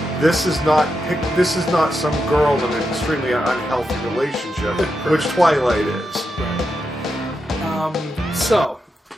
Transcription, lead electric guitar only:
3.71 4.13 G4 medium
4.15 4.36 A4 medium
4.37 4.80 C5 medium
4.82 5.04 D5 medium
5.05 5.26 F5 medium
5.29 5.49 G5 loud
5.48 6.79 D5 medium
8.20 8.65 F5 loud

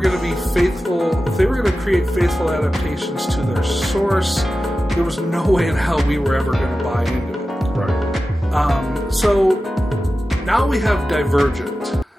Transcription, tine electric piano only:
0.04 0.80 F3 loud
0.04 0.80 A#3 loud
0.04 0.81 B3 loud
0.04 0.81 D#4 loud
0.04 0.81 G#4 loud
0.99 1.86 F3 medium
0.99 1.86 A#3 medium
0.99 1.86 B3 medium
0.99 1.86 D#4 medium
0.99 1.86 G#4 loud
2.20 2.96 F3 loud
2.20 2.97 G#3 loud
2.20 2.97 B3 loud
2.20 2.97 C#4 loud
2.20 2.28 G4 loud
2.28 3.00 G#4 loud
3.15 3.48 F3 medium
3.15 3.48 G#3 medium
3.15 3.48 B3 medium
3.15 3.49 C#4 medium
3.15 3.49 G#4 loud
3.55 3.99 F3 medium
3.55 4.00 G#3 medium
3.55 4.00 B3 medium
3.55 4.00 C#4 medium
3.55 4.00 B4 loud
4.10 4.32 F3 medium
4.10 4.32 G#3 medium
4.10 4.32 B3 medium
4.10 4.32 C#4 medium
4.10 4.33 G#4 medium
4.36 5.13 F3 loud
4.36 5.13 G#3 loud
4.36 5.13 A#3 loud
4.36 5.13 C#4 loud
4.36 4.44 F#4 loud
4.45 5.17 G#4 loud
5.32 6.18 F3 medium
5.32 6.18 G#3 medium
5.32 6.19 A#3 medium
5.32 6.19 C#4 medium
5.32 6.19 D#4 loud
6.53 6.60 F3 medium
6.53 7.29 A#3 loud
6.53 7.29 C#4 loud
6.53 7.29 D#4 loud
6.53 7.30 A#4 loud
6.59 7.32 F#3 loud
7.48 7.80 F#3 medium
7.48 7.80 A#3 medium
7.48 7.81 C#4 medium
7.48 7.81 D#4 medium
7.48 7.81 F#4 loud
7.88 8.15 F#3 medium
7.88 8.15 A#3 medium
7.88 8.16 C#4 medium
7.88 8.16 D#4 medium
7.88 8.16 C#5 loud
8.42 8.64 G3 medium
8.42 8.64 C#4 medium
8.42 8.64 D#4 medium
8.42 8.65 F#4 medium
8.42 8.65 B4 medium
8.69 9.45 G#3 loud
8.69 9.45 B3 loud
8.69 9.45 D#4 loud
8.69 9.46 F4 loud
8.69 9.46 A#4 loud
9.64 10.51 G#3 medium
9.64 10.51 B3 medium
9.64 10.51 D#4 medium
9.64 10.51 F4 medium
9.64 10.52 B4 loud
10.85 11.61 G#3 loud
10.85 11.61 B3 loud
10.85 11.62 C#4 loud
10.85 11.62 F4 loud
10.85 11.62 B4 loud
11.80 12.02 G#3 medium
11.80 12.02 B3 medium
11.80 12.02 C#4 medium
11.80 12.02 F4 medium
11.80 12.02 G#4 loud

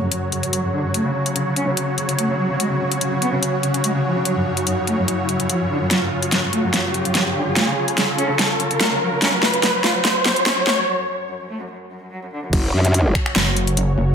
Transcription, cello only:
0.02 0.07 F#2 medium
0.12 0.17 F#2 medium
0.32 0.38 F#2 medium
0.43 0.48 F#2 medium
0.53 0.58 F#3 medium
0.64 0.69 F#2 medium
0.74 0.79 D3 medium
0.85 0.90 F#2 medium
0.94 1.00 A3 medium
1.05 1.10 C#3 medium
1.15 1.21 C#3 medium
1.36 1.41 C#3 medium
1.47 1.52 C#3 medium
1.56 1.62 C#4 medium
1.67 1.72 C#3 medium
1.77 1.83 C#3 medium
1.98 2.03 C#3 medium
2.09 2.14 C#3 medium
2.18 2.24 A3 medium
2.29 2.34 C#3 medium
2.39 2.45 F#3 medium
2.50 2.55 C#3 medium
2.60 2.65 G#3 medium
2.71 2.76 C#3 medium
2.80 2.86 C#3 medium
3.01 3.07 C#3 medium
3.12 3.17 C#3 medium
3.22 3.27 B3 medium
3.33 3.38 C#3 medium
3.43 3.48 C#3 medium
3.63 3.69 C#3 medium
3.74 3.79 C#3 medium
3.84 3.90 G#3 medium
3.95 4.00 C#3 medium
4.05 4.10 F3 medium
4.16 4.21 C#3 medium
4.25 4.31 F#3 medium
4.36 4.41 F#2 medium
4.46 4.52 F#2 medium
4.67 4.72 F#2 medium
4.78 4.83 F#2 medium
4.87 4.93 A3 medium
4.98 5.03 F#2 medium
5.08 5.14 F#2 medium
5.29 5.34 F#2 medium
5.40 5.45 F#2 medium
5.49 5.55 F3 medium
5.61 5.65 F#2 medium
5.70 5.76 D3 medium
5.81 5.86 F#2 medium
5.91 5.96 F#3 medium
6.02 6.07 F#2 medium
6.12 6.17 F#2 medium
6.32 6.38 F#2 medium
6.43 6.48 F#2 medium
6.53 6.58 A3 medium
6.64 6.69 F#2 medium
6.74 6.79 F#2 medium
6.94 7.00 F#2 medium
7.05 7.10 F#2 medium
7.15 7.20 F#3 medium
7.26 7.31 F#2 medium
7.36 7.41 D3 medium
7.47 7.52 F#2 medium
7.56 7.62 A3 loud
7.67 7.72 C#3 medium
7.77 7.83 C#3 medium
7.98 8.03 C#3 medium
8.09 8.14 C#3 medium
8.18 8.24 C#4 loud
8.29 8.34 C#3 medium
8.39 8.45 C#3 medium
8.60 8.65 C#3 medium
8.71 8.76 C#3 medium
8.80 8.86 A3 medium
8.91 8.96 C#3 medium
9.01 9.07 F#3 medium
9.12 9.17 C#3 medium
9.22 9.27 C#4 medium
9.33 9.38 F#3 medium
9.42 9.48 F#3 medium
9.63 9.69 F#3 medium
9.74 9.79 F#3 medium
9.84 9.89 F4 loud
9.95 10.00 F#3 medium
10.04 10.10 F#3 medium
10.25 10.31 F#3 medium
10.36 10.41 F#3 medium
10.46 10.51 C#4 medium
10.57 10.62 F#3 medium
10.67 10.72 A3 medium
10.78 10.83 F#3 medium
10.87 10.93 F#3 loud
10.98 11.03 F#2 medium
11.08 11.14 F#2 medium
11.29 11.34 F#2 medium
11.40 11.45 F#2 medium
11.49 11.55 A3 medium
11.60 11.65 F#2 medium
11.70 11.76 F#2 medium
11.91 11.96 F#2 medium
12.02 12.07 F#2 medium
12.11 12.17 F#3 medium
12.22 12.27 F#2 medium
12.32 12.38 D3 medium
12.43 12.48 F#2 medium

